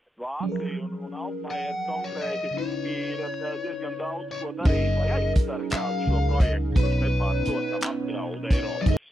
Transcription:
0.40 fm electric piano F#3 C#4
0.46 fm electric piano F3 G#4
0.52 fm electric piano A#4
1.51 lead electric guitar F#5
2.04 lead electric guitar C#5
2.21 lead electric guitar D#5
2.51 fm electric piano C#3 C#4
2.57 fm electric piano D#4 E4, lead electric guitar C#5
2.62 fm electric piano B4
4.31 lead electric guitar C#5
4.61 fm electric piano F#3 C#4
4.65 fingered electric bass F#1, analog synth pad F#3 C#4 D#4 G#4 A#4, fm electric piano D#4, lead electric guitar D#5, kick, crash
4.69 fm electric piano G#4 A#4
5.36 muted fingered electric bass stroke, kick, closed hi-hat
5.70 lead electric guitar F5, muted fingered electric bass stroke, clap, closed hi-hat
6.07 fingered electric bass C#2
6.40 lead electric guitar D#5, kick, closed hi-hat
6.72 fm electric piano B2 B3, kick
6.76 fingered electric bass B1, analog synth pad B3 C#4, fm electric piano D#4, lead electric guitar B4, closed hi-hat
6.80 fm electric piano B4 C#5
7.45 muted fingered electric bass stroke, closed hi-hat
7.81 clap, closed hi-hat
8.51 lead electric guitar C#5, kick, closed hi-hat
8.82 fm electric piano F#3 C#4, lead electric guitar D5
8.86 fingered electric bass F#1, analog synth pad F#3 C#4 G#4 A#4, fm electric piano D#4, lead electric guitar D#5, kick, closed hi-hat
8.90 fm electric piano G#4 A#4

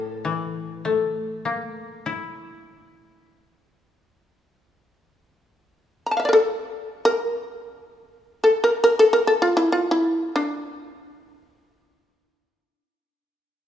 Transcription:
Already playing: koto A2, shamisen A4
0.25 koto E3
0.85 koto A3
1.45 koto A#3
2.06 koto E4
6.06 shamisen A#5
6.11 shamisen A5
6.17 shamisen E5 F5
6.25 shamisen A#4 D5
6.33 shamisen A4
7.05 shamisen A#4
8.44 shamisen A4
8.64 shamisen A#4
8.84 shamisen A#4
8.99 shamisen A4
9.13 shamisen A#4
9.27 shamisen A4
9.42 shamisen F4
9.57 shamisen E4
9.72 shamisen F4
9.91 shamisen E4
10.36 shamisen D4

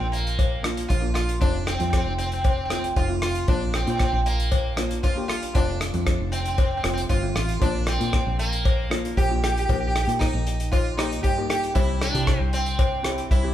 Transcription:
Already playing: steel pan A#3 D4 F4
0.00 fingered electric bass A#1
0.12 sitar A#3, closed hi-hat
0.27 closed hi-hat
0.39 kick, closed hi-hat, cowbell
0.63 steel pan A#3 D4 F4, cross-stick, closed hi-hat
0.77 closed hi-hat
0.88 fingered electric bass A#1, sitar F4, kick, closed hi-hat, cowbell
1.01 steel pan A#3 D4 F4
1.14 sitar F4, cross-stick, closed hi-hat
1.29 closed hi-hat
1.40 fingered electric bass F1, steel pan A3 C4 F4, sitar D4, kick, closed hi-hat, cowbell
1.67 sitar C4, cross-stick, closed hi-hat
1.74 sitar C4
1.79 fingered electric bass F2, steel pan A3 C4 F4, sitar C4, closed hi-hat
1.90 sitar C4, kick, cross-stick, closed hi-hat, cowbell
1.97 sitar C4
2.04 fingered electric bass F1, sitar C4
2.18 sitar C4, closed hi-hat
2.26 sitar C4
2.32 sitar C4, closed hi-hat
2.41 sitar C4, kick, closed hi-hat, cowbell
2.49 sitar C4
2.57 sitar C4
2.65 sitar C4
2.70 steel pan A3 C4 F4, sitar C4, cross-stick, closed hi-hat, cowbell
2.79 sitar C4
2.84 closed hi-hat
2.96 fingered electric bass F1, sitar F4, kick, closed hi-hat, cowbell
3.09 steel pan A3 C4 F4
3.22 sitar F4, cross-stick, closed hi-hat
3.35 closed hi-hat
3.48 fingered electric bass A#1, steel pan A#3 D4 F4, sitar D4, kick, closed hi-hat, cowbell
3.74 sitar C4, cross-stick, closed hi-hat
3.82 steel pan A#3, sitar C4
3.87 fingered electric bass A#2, sitar C4, steel pan D4 F4, closed hi-hat
3.97 sitar C4, kick, cross-stick, closed hi-hat, cowbell
4.04 sitar C4
4.12 fingered electric bass A#1, sitar C4
4.26 sitar A#3, closed hi-hat
4.40 closed hi-hat
4.52 kick, closed hi-hat, cowbell
4.76 steel pan A#3 D4 F4, cross-stick, closed hi-hat, cowbell
4.91 closed hi-hat
5.03 fingered electric bass F#1, sitar F4, kick, closed hi-hat, cowbell
5.16 steel pan A#3 D4 G4
5.28 sitar F4, cross-stick, closed hi-hat
5.43 closed hi-hat
5.54 fingered electric bass F1, steel pan A3 C4 F4, sitar D4, kick, closed hi-hat, cowbell
5.81 cross-stick, closed hi-hat
5.93 fingered electric bass F2, steel pan A3 C4 F4, closed hi-hat
6.07 kick, cross-stick, closed hi-hat, cowbell
6.20 fingered electric bass F1
6.32 sitar C4, closed hi-hat
6.40 sitar C4
6.46 sitar C4, closed hi-hat
6.54 sitar C4, closed hi-hat
6.58 kick, cowbell
6.63 sitar C4
6.71 sitar C4
6.77 sitar C4
6.83 fingered electric bass F1, steel pan A3 C4 F4, sitar C4, cross-stick, closed hi-hat, cowbell
6.93 sitar C4
6.98 closed hi-hat
7.09 fingered electric bass G1, sitar F4, kick, closed hi-hat, cowbell
7.22 steel pan A3 C4 F4
7.35 fingered electric bass A1, sitar F4, cross-stick, closed hi-hat
7.49 closed hi-hat
7.60 fingered electric bass A#1, steel pan A#3 D4 F4, sitar D4, kick, closed hi-hat, cowbell
7.87 sitar C4, cross-stick, closed hi-hat
7.98 fingered electric bass A#2, steel pan A#3 D4 F4, closed hi-hat
8.13 kick, cross-stick, closed hi-hat, cowbell
8.27 fingered electric bass A#1
8.39 sitar A#3, closed hi-hat
8.53 closed hi-hat
8.65 kick, closed hi-hat, cowbell
8.90 steel pan A#3 D4 F4, cross-stick, closed hi-hat, cowbell
9.05 closed hi-hat
9.17 fingered electric bass A#1, sitar G4, kick, closed hi-hat, cowbell
9.29 steel pan A#3 D4 F4
9.44 sitar G4, cross-stick, closed hi-hat
9.52 sitar G4
9.58 sitar G4, closed hi-hat
9.65 steel pan A#3, sitar G4
9.69 fingered electric bass A#1, steel pan D#4 G4, sitar G4, kick, closed hi-hat, cowbell
9.80 sitar G4
9.87 sitar G4
9.95 sitar G4, cross-stick, closed hi-hat
10.03 sitar G4
10.07 fingered electric bass A#2, steel pan A#3 D#4 G4, closed hi-hat
10.19 sitar D#4, kick, cross-stick, closed hi-hat, cowbell
10.34 fingered electric bass A#1
10.47 closed hi-hat
10.60 closed hi-hat
10.72 sitar F4, kick, closed hi-hat, cowbell
10.97 steel pan A#3 D#4 G4, sitar D#4, cross-stick, closed hi-hat, cowbell
11.12 closed hi-hat
11.23 fingered electric bass G2, sitar G4, kick, closed hi-hat, cowbell
11.37 steel pan A#3 D#4 G4
11.49 sitar G4, cross-stick, closed hi-hat
11.63 closed hi-hat
11.74 fingered electric bass C2, steel pan C4 E4 G4, sitar E4, kick, closed hi-hat, cowbell
12.01 sitar D4, cross-stick, closed hi-hat
12.14 fingered electric bass C3, steel pan C4 E4 G4, closed hi-hat
12.27 kick, cross-stick, closed hi-hat, cowbell
12.40 fingered electric bass C2
12.53 sitar C4, closed hi-hat
12.66 closed hi-hat
12.79 kick, closed hi-hat, cowbell
13.03 steel pan C4 E4 G4, cross-stick, closed hi-hat, cowbell
13.18 closed hi-hat
13.31 fingered electric bass C2, sitar E4, kick, closed hi-hat, cowbell
13.43 steel pan C4 E4 G4

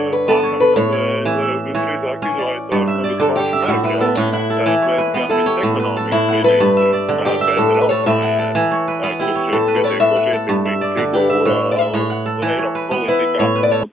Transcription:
Already playing: kora G2 D3 B4 C#5
0.13 steel-string acoustic guitar B4
0.28 kora B3 B4, steel-string acoustic guitar A4
0.43 kora C#5
0.60 steel-string acoustic guitar B4
0.76 kora A2, steel-string acoustic guitar C#5
0.93 kora C#5
1.25 kora E3
1.42 kora E5
1.75 kora E3 C#5
2.22 kora C#4 C#5
2.38 kora D5
2.72 kora G2
2.88 kora E5
3.04 kora D5
3.20 kora D3, steel-string acoustic guitar A4
3.36 steel-string acoustic guitar G4, kora G4
3.53 kora E5
3.68 kora A2, steel-string acoustic guitar F#4
3.83 steel-string acoustic guitar E4, kora B4
4.01 steel-string acoustic guitar B3, kora A4
4.15 kora A2, steel-string acoustic guitar C#4
4.33 steel-string acoustic guitar E4, kora F#5
4.50 kora A4
4.66 kora E3
4.82 kora C#5
4.98 kora B4
5.14 kora B3
5.29 kora E4, steel-string acoustic guitar A4
5.46 steel-string acoustic guitar G4, kora C#5
5.63 kora A2, steel-string acoustic guitar F#4
5.80 kora B4
5.97 kora A4
6.12 kora A2, steel-string acoustic guitar E4
6.29 kora F#5
6.44 kora A4, steel-string acoustic guitar B4
6.60 kora G2
6.77 kora E5
6.93 kora D5
7.09 kora D3
7.25 kora G4, steel-string acoustic guitar G4
7.41 kora E5
7.57 kora A2, steel-string acoustic guitar A4
7.74 kora B4
7.81 steel-string acoustic guitar B4
7.89 kora A4, steel-string acoustic guitar C#5
8.06 kora A2, steel-string acoustic guitar E5
8.22 kora F#5
8.39 kora A4
8.55 kora E3
8.72 kora C#5
8.88 kora B4
9.03 kora B3
9.19 kora E4, steel-string acoustic guitar G4
9.36 kora C#5
9.52 kora A2, steel-string acoustic guitar A4
9.68 kora B4
9.77 steel-string acoustic guitar B4
9.84 kora A4, steel-string acoustic guitar C#5
10.00 kora A2, steel-string acoustic guitar E5
10.16 kora F#5
10.33 kora A4
10.49 kora G2
10.65 kora E5
10.81 kora D5
10.97 kora D3
11.13 kora G4, steel-string acoustic guitar B4
11.30 kora E5
11.45 kora A2, steel-string acoustic guitar C#5
11.71 steel-string acoustic guitar D5
11.78 steel-string acoustic guitar E5
11.94 kora A2, steel-string acoustic guitar C#5
12.10 kora F#5
12.26 kora A4
12.42 kora E3
12.58 kora C#5
12.75 kora B4
12.91 kora B3
13.08 kora E4, steel-string acoustic guitar B4
13.39 kora A2, steel-string acoustic guitar C#5
13.56 kora B4
13.63 steel-string acoustic guitar D5
13.71 kora A4, steel-string acoustic guitar C#5

